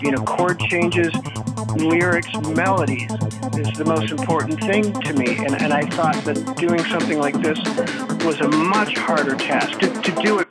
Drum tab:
HH |xxoxxxoxxxoxxxox|xxoxxxoxxxoxxxox|xxoxxxoxxxoxxxox|xxoxxxoxxxoxxxox|
SD |----------------|----------------|----------------|o--o--o-o-----o-|
T2 |----------------|----------------|----------------|---ooo-o--------|

HH |xxoxxxoxxxoxxxox|xxoxxxoxxxoxxxox|
SD |o-----o-o--o--o-|o-o-o-o-o-o-o-o-|
T2 |---ooo-o--------|---ooo-o--------|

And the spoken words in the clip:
You know, chord changes, lyrics, melodies is the most important thing to me, and and I thought that doing something like this was a much harder task to to do it